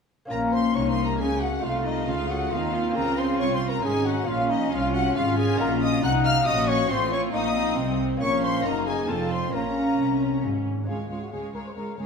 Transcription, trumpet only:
0.31 A#4
0.53 C5
0.75 C#5
0.89 C5
1.04 A#4
1.19 G#4
1.41 F#4
1.63 F4
1.85 D#4
2.07 F4
2.29 F#4
2.51 F4
2.96 A#4
3.18 C5
3.40 C#5
3.55 C5
3.70 A#4
3.84 G#4
4.06 F#4
4.28 F4
4.50 D#4
4.72 F4
4.94 F#4
5.16 F4
5.38 G#4
5.60 A#4
5.82 D#5
6.04 F#5
6.26 F5
6.47 D#5
6.68 C#5
6.90 C5
7.12 C#5
7.34 D#5
8.21 C#5
8.44 C5
8.65 A#4
8.87 G#4
9.09 A4
9.32 C5
9.55 A#4
10.88 G#4
11.10 F4
11.21 F#4
11.32 G#4
11.54 A#4
11.66 C5
11.76 A#4
11.98 G#4

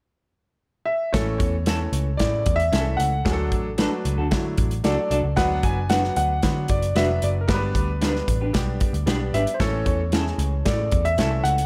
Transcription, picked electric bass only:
1.14 A1
1.40 E2
1.92 C#2
2.20 A2
2.46 E2
2.72 C2
2.99 C#2
3.26 D2
3.52 A1
4.05 C#2
4.18 D2
4.32 D3
4.58 A1
4.84 C#2
5.11 C2
5.23 C#2
5.37 D2
5.63 F#1
6.17 D2
6.43 D3
6.69 F#1
6.95 F1
7.23 F#1
7.49 G1
7.75 D2
8.28 A1
8.54 B1
8.81 muted picked electric bass stroke
8.93 D2
9.07 B1
9.33 G#1
9.60 A1
9.86 E2
10.38 C#2
10.66 A2
10.92 E2
11.17 C2
11.44 C#2

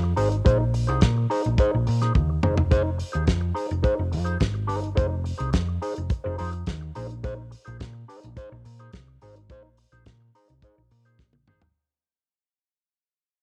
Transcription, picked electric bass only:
Already playing: F2
0.17 G#1
0.46 A#1
0.89 C2
1.02 A#2
1.46 A#1
1.74 A#1
1.88 A#2
2.16 D#2
2.45 F1
3.15 D#2
3.28 F2
3.71 F1
3.99 F1
4.13 F2
4.41 G#1
4.70 G1
4.98 F1
5.40 C2
5.54 F2
5.98 F1
6.26 F1
6.40 F2
6.67 D#2
6.96 A#1
7.68 A#1
7.81 A#2
8.24 A#1
8.52 A#1
8.66 A#2
8.94 C2
9.23 G#1
9.50 A#1
9.93 A#1
10.07 A#2
10.50 C2
10.78 A#1
10.92 A#2
11.20 A#1
11.48 G#1

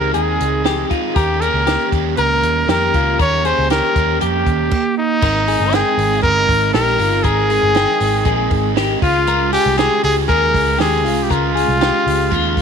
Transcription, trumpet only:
Already playing: A#4
0.15 G#4
1.15 G4
1.41 A#4
2.18 A#4
2.70 A#4
3.21 C#5
3.46 C5
3.71 A#4
4.21 G4
4.98 D#4
5.74 G#4
6.23 A#4
6.74 A#4
7.24 G#4
9.02 F4
9.53 G4
9.78 G#4
10.04 G#4
10.29 A#4
10.81 G#4
11.23 G4
11.32 F4

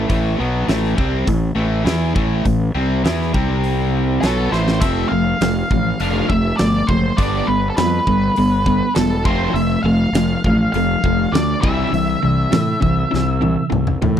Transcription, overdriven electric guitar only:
0.08 A2 E3 A3
0.39 B2 F#3 B3
0.68 A2 E3 A3
0.96 C3 G3 C4
1.27 A2 E3
1.55 A2 E3 A3
1.84 E3 B3 E4
2.14 A2 E3 A3
2.45 A2 E3
2.75 C3 G3 C4
3.04 E3 B3 E4
3.34 C3 G3 C4
4.23 B2 F#3 B3
4.51 A2 E3 A3
4.81 F3 A3 C4
5.12 F3 A3
5.41 F3 A3
5.71 F3 A3
6.01 F3 A3 D4
6.32 F3 A3
6.61 F3 A3
6.89 F3 A3
7.18 G3 B3 D4
7.48 G3 B3
7.78 G3 B3
8.07 G3 B3
8.38 G3 B3
8.67 G3 B3
8.96 G3 B3
9.25 F3 A3 C4
9.55 F3 A3
9.85 F3 A3
10.16 F3 A3
10.46 F3 A3
10.75 F3 A3
11.05 F3 A3
11.33 F3 A3
11.62 C3 E3 G3
11.92 C3 E3
12.22 C3 E3
12.52 C3 E3
12.81 C3 E3
13.11 C3 E3
13.41 C3 E3
13.70 C3 E3
14.02 C3 E3

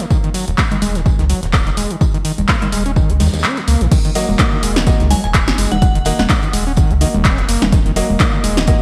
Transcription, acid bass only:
0.00 D#3
0.11 D#3
0.24 D#3
0.34 F#3
0.48 D#2
0.58 A#3
0.71 D#3
0.82 G#3
0.95 D#3
1.06 D#3
1.19 D#3
1.30 F#3
1.43 D#2
1.53 A#3
1.67 D#3
1.77 G#3
1.91 D#3
2.01 D#3
2.14 D#3
2.25 D#3
2.38 D#2
2.49 A#3
2.62 D#3
2.72 G#3
2.86 C#4
2.96 D#3
3.10 A#3
3.20 D#3
3.33 D#2
3.44 C#4
3.57 D#3
3.68 A#3
3.81 D#3
3.92 D#3
4.05 D#3
4.15 F#3
4.29 D#2
4.39 A#3
4.53 D#3
4.63 G#3
4.76 D#3
4.87 D#3
5.00 D#3
5.11 F#3
5.24 D#2
5.34 A#3
5.48 D#3
5.58 G#3
5.72 D#3
5.82 D#3
5.95 D#3
6.06 D#3
6.19 D#2
6.30 A#3
6.43 D#3
6.53 G#3
6.67 C#4
6.77 D#3
6.91 A#3
7.01 D#3
7.14 D#2
7.25 C#4
7.38 D#3
7.49 A#3
7.62 D#3
7.72 D#3
7.86 D#3
7.96 F#3
8.10 D#2
8.20 A#3
8.33 D#3
8.44 G#3
8.57 D#3
8.68 D#3

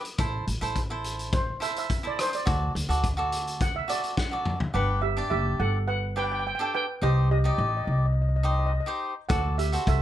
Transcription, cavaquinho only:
0.18 E4 A4 C5
0.61 E4 A4 C5
0.90 E4 A4 C5
1.60 E4 A4 C5
2.03 E4 A4 C5
2.46 F#4 A4 D5
2.89 F#4 A4 D5
3.17 F#4 A4 D5
3.88 F#4 A4 D5
4.31 F#4 A4 D5
4.74 D4 G4 B4
5.17 D4 G4 D5
6.16 D4 G4 B4
6.59 D4 G4 A4
7.02 D#4 G4 C5
7.44 D#4 G4 D5
8.43 D#4 G4 C5
8.86 D#4 G4 C5
9.29 F#4 A4 D5
9.72 F#4 A4 C5

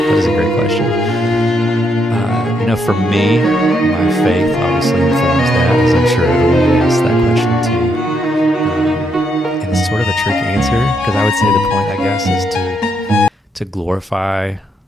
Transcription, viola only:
Already playing: F#4
0.25 F4
1.11 D4
2.88 F#3
3.16 A#3
3.44 F#3
3.72 A#3
4.00 F#3
4.28 A#3
4.55 C#4
4.84 A#3
5.12 C#4
5.39 B3
5.68 D#4
5.95 B3
6.24 F4
6.52 D#4
6.80 F4
7.09 F4
7.37 D4
7.66 F4
7.95 F#4
8.25 D#4
8.54 F#4
8.84 D#4
9.13 F#4
9.44 A#4
10.30 C#4
11.14 C#4
11.98 C#4
12.82 A#3

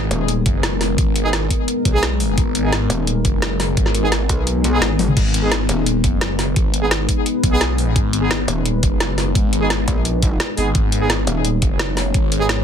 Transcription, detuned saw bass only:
0.46 F#1
0.98 G#1
1.85 B1
2.38 G#1
3.25 F#1
3.77 G#1
5.17 G#1
6.04 F#1
6.56 G#1
7.43 B1
7.96 G#1
8.83 F#1
9.35 G#1
10.58 G#1
10.75 G#1
11.62 F#1
12.14 G#1

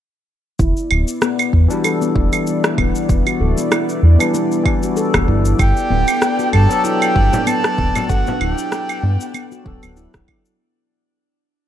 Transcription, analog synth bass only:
0.59 E1
0.91 D1
1.53 E2
2.15 E1
2.78 D1
3.09 E1
3.40 D1
4.03 E2
5.14 E1
5.28 G1
5.59 G1
5.91 D1
6.53 G2
7.16 G1
7.78 D1
8.10 G1
8.41 D1
9.03 G2
9.66 D1
9.83 D1
10.14 D1

